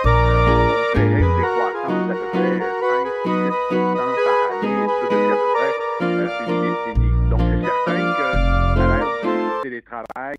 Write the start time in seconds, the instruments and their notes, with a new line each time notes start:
0.04 upright bass A#1, accordion A#4 D5
0.46 hollow-body jazz guitar A#3 D4 F4 G#4
0.94 upright bass G#2, hollow-body jazz guitar A#3 D4 F4 G#4
1.20 upright bass F2, accordion G#4 B4
1.43 accordion F#4 A#4
1.74 accordion F4 G#4
1.88 hollow-body jazz guitar F#3 A#3 D#4 F4, accordion D#4 F#4
2.12 accordion F#4 A#4
2.33 hollow-body jazz guitar F#3 A#3 D#4 F4, accordion F#4 B4
2.60 accordion F#4 A#4
2.82 accordion F#4 B4
3.04 accordion G#4 B4
3.25 hollow-body jazz guitar F#3 B3 D#4 F#4, accordion B4 D#5
3.50 accordion B4 D#5
3.70 hollow-body jazz guitar F#3 B3 D#4 F#4, accordion F#4 B4
3.95 accordion B4 D#5
4.17 accordion G#4 B4
4.49 accordion F#4 A#4
4.62 hollow-body jazz guitar G#3 B3 D#4 G#4, accordion D#4 G#4
4.87 accordion G#4 B4
5.09 hollow-body jazz guitar G#3 B3 D#4 G#4, accordion B4 D#5
5.31 accordion G#4 B4
5.54 accordion A#4 D5
5.79 accordion A#4 D5
6.00 hollow-body jazz guitar F3 A#3 D4 F4, accordion D5 F5
6.25 accordion D5 F5
6.46 hollow-body jazz guitar F3 A#3 D4 F4, accordion A#4 D5
6.95 upright bass A#1
7.39 hollow-body jazz guitar F3 A#3 D4 F4
7.63 accordion B4 D#5
7.86 hollow-body jazz guitar F3 A#3 D4 F4, accordion D5 F5
8.33 upright bass F1
8.76 hollow-body jazz guitar A3 C4 D#4 F4, accordion C5 F5
9.01 accordion A#4 D5
9.23 hollow-body jazz guitar A3 C4 D#4 F4, accordion A4 C5